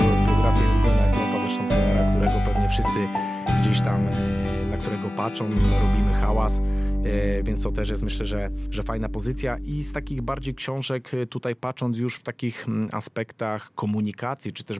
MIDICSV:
0, 0, Header, 1, 5, 480
1, 0, Start_track
1, 0, Key_signature, 1, "major"
1, 0, Tempo, 574163
1, 1420, Time_signature, 3, 2, 24, 8
1, 2391, Tempo, 628931
1, 3351, Tempo, 691244
1, 3831, Tempo, 751880
1, 4311, Tempo, 789474
1, 7997, End_track
2, 0, Start_track
2, 0, Title_t, "Felt piano"
2, 0, Program_c, 0, 0
2, 0, Note_on_c, 0, 79, 83
2, 900, Note_off_c, 0, 79, 0
2, 1421, Note_on_c, 0, 74, 74
2, 1658, Note_on_c, 0, 76, 71
2, 1666, Note_off_c, 0, 74, 0
2, 1882, Note_off_c, 0, 76, 0
2, 1892, Note_on_c, 0, 78, 80
2, 2135, Note_on_c, 0, 79, 81
2, 2147, Note_off_c, 0, 78, 0
2, 2381, Note_on_c, 0, 83, 88
2, 2394, Note_off_c, 0, 79, 0
2, 2600, Note_off_c, 0, 83, 0
2, 2613, Note_on_c, 0, 81, 73
2, 2850, Note_on_c, 0, 79, 76
2, 2861, Note_off_c, 0, 81, 0
2, 3800, Note_off_c, 0, 79, 0
2, 7997, End_track
3, 0, Start_track
3, 0, Title_t, "Clean electric guitar"
3, 0, Program_c, 1, 27
3, 232, Note_on_c, 1, 64, 76
3, 697, Note_off_c, 1, 64, 0
3, 7997, End_track
4, 0, Start_track
4, 0, Title_t, "Steel-string acoustic guitar"
4, 0, Program_c, 2, 25
4, 0, Note_on_c, 2, 43, 76
4, 0, Note_on_c, 2, 50, 80
4, 0, Note_on_c, 2, 55, 80
4, 0, Note_on_c, 2, 59, 82
4, 2, Note_on_c, 2, 62, 81
4, 2, Note_on_c, 2, 67, 84
4, 453, Note_off_c, 2, 55, 0
4, 461, Note_off_c, 2, 59, 0
4, 463, Note_on_c, 2, 55, 58
4, 464, Note_off_c, 2, 43, 0
4, 468, Note_off_c, 2, 50, 0
4, 471, Note_on_c, 2, 59, 60
4, 473, Note_off_c, 2, 62, 0
4, 473, Note_off_c, 2, 67, 0
4, 482, Note_on_c, 2, 62, 62
4, 488, Note_on_c, 2, 67, 58
4, 693, Note_off_c, 2, 67, 0
4, 703, Note_off_c, 2, 55, 0
4, 703, Note_on_c, 2, 67, 55
4, 707, Note_off_c, 2, 59, 0
4, 707, Note_off_c, 2, 62, 0
4, 717, Note_on_c, 2, 62, 50
4, 723, Note_on_c, 2, 59, 46
4, 730, Note_on_c, 2, 55, 46
4, 938, Note_off_c, 2, 55, 0
4, 942, Note_off_c, 2, 67, 0
4, 945, Note_off_c, 2, 59, 0
4, 949, Note_off_c, 2, 62, 0
4, 949, Note_on_c, 2, 55, 57
4, 955, Note_on_c, 2, 59, 60
4, 965, Note_on_c, 2, 62, 55
4, 967, Note_on_c, 2, 67, 71
4, 1172, Note_off_c, 2, 67, 0
4, 1182, Note_on_c, 2, 67, 46
4, 1184, Note_off_c, 2, 55, 0
4, 1187, Note_off_c, 2, 59, 0
4, 1187, Note_off_c, 2, 62, 0
4, 1197, Note_on_c, 2, 62, 42
4, 1202, Note_on_c, 2, 59, 47
4, 1210, Note_on_c, 2, 55, 38
4, 1415, Note_off_c, 2, 55, 0
4, 1419, Note_off_c, 2, 59, 0
4, 1420, Note_off_c, 2, 67, 0
4, 1422, Note_on_c, 2, 43, 79
4, 1425, Note_off_c, 2, 62, 0
4, 1425, Note_on_c, 2, 50, 72
4, 1425, Note_on_c, 2, 55, 74
4, 1429, Note_on_c, 2, 59, 71
4, 1434, Note_on_c, 2, 67, 87
4, 1435, Note_on_c, 2, 62, 79
4, 1898, Note_off_c, 2, 55, 0
4, 1900, Note_off_c, 2, 43, 0
4, 1902, Note_off_c, 2, 50, 0
4, 1902, Note_on_c, 2, 55, 53
4, 1907, Note_off_c, 2, 62, 0
4, 1911, Note_off_c, 2, 59, 0
4, 1914, Note_on_c, 2, 59, 60
4, 1919, Note_on_c, 2, 62, 56
4, 1927, Note_off_c, 2, 67, 0
4, 1931, Note_on_c, 2, 67, 64
4, 2390, Note_off_c, 2, 55, 0
4, 2393, Note_on_c, 2, 55, 51
4, 2400, Note_off_c, 2, 62, 0
4, 2402, Note_off_c, 2, 59, 0
4, 2405, Note_on_c, 2, 59, 51
4, 2409, Note_on_c, 2, 62, 60
4, 2411, Note_off_c, 2, 67, 0
4, 2414, Note_on_c, 2, 67, 56
4, 2855, Note_on_c, 2, 40, 67
4, 2857, Note_on_c, 2, 47, 76
4, 2860, Note_off_c, 2, 55, 0
4, 2863, Note_off_c, 2, 59, 0
4, 2863, Note_on_c, 2, 52, 71
4, 2866, Note_off_c, 2, 62, 0
4, 2866, Note_on_c, 2, 55, 79
4, 2867, Note_off_c, 2, 67, 0
4, 2869, Note_on_c, 2, 59, 80
4, 2870, Note_on_c, 2, 67, 82
4, 3342, Note_off_c, 2, 52, 0
4, 3349, Note_off_c, 2, 55, 0
4, 3350, Note_off_c, 2, 40, 0
4, 3350, Note_off_c, 2, 47, 0
4, 3351, Note_on_c, 2, 52, 53
4, 3356, Note_off_c, 2, 59, 0
4, 3357, Note_off_c, 2, 67, 0
4, 3358, Note_on_c, 2, 55, 53
4, 3366, Note_on_c, 2, 59, 51
4, 3373, Note_on_c, 2, 67, 55
4, 3570, Note_off_c, 2, 67, 0
4, 3578, Note_off_c, 2, 59, 0
4, 3578, Note_on_c, 2, 67, 50
4, 3586, Note_on_c, 2, 59, 43
4, 3587, Note_off_c, 2, 52, 0
4, 3588, Note_off_c, 2, 55, 0
4, 3597, Note_on_c, 2, 55, 42
4, 3599, Note_on_c, 2, 52, 37
4, 3818, Note_off_c, 2, 52, 0
4, 3826, Note_off_c, 2, 55, 0
4, 3827, Note_off_c, 2, 67, 0
4, 3827, Note_on_c, 2, 52, 54
4, 3831, Note_off_c, 2, 59, 0
4, 3834, Note_on_c, 2, 55, 52
4, 3840, Note_on_c, 2, 59, 56
4, 3847, Note_on_c, 2, 67, 56
4, 4061, Note_off_c, 2, 67, 0
4, 4064, Note_off_c, 2, 52, 0
4, 4066, Note_off_c, 2, 59, 0
4, 4067, Note_off_c, 2, 55, 0
4, 4069, Note_on_c, 2, 67, 41
4, 4074, Note_on_c, 2, 59, 41
4, 4081, Note_on_c, 2, 55, 39
4, 4088, Note_on_c, 2, 52, 36
4, 4280, Note_on_c, 2, 43, 60
4, 4312, Note_on_c, 2, 50, 67
4, 4313, Note_off_c, 2, 67, 0
4, 4315, Note_off_c, 2, 59, 0
4, 4319, Note_off_c, 2, 55, 0
4, 4322, Note_off_c, 2, 52, 0
4, 4336, Note_on_c, 2, 55, 72
4, 4359, Note_on_c, 2, 59, 74
4, 4382, Note_on_c, 2, 62, 67
4, 4404, Note_on_c, 2, 67, 75
4, 7303, Note_off_c, 2, 43, 0
4, 7334, Note_off_c, 2, 50, 0
4, 7357, Note_off_c, 2, 55, 0
4, 7380, Note_off_c, 2, 59, 0
4, 7403, Note_off_c, 2, 62, 0
4, 7426, Note_off_c, 2, 67, 0
4, 7997, End_track
5, 0, Start_track
5, 0, Title_t, "Upright bass"
5, 0, Program_c, 3, 32
5, 0, Note_on_c, 3, 31, 92
5, 912, Note_off_c, 3, 31, 0
5, 1425, Note_on_c, 3, 31, 73
5, 2360, Note_off_c, 3, 31, 0
5, 2865, Note_on_c, 3, 28, 68
5, 3807, Note_off_c, 3, 28, 0
5, 4313, Note_on_c, 3, 31, 70
5, 7310, Note_off_c, 3, 31, 0
5, 7997, End_track
0, 0, End_of_file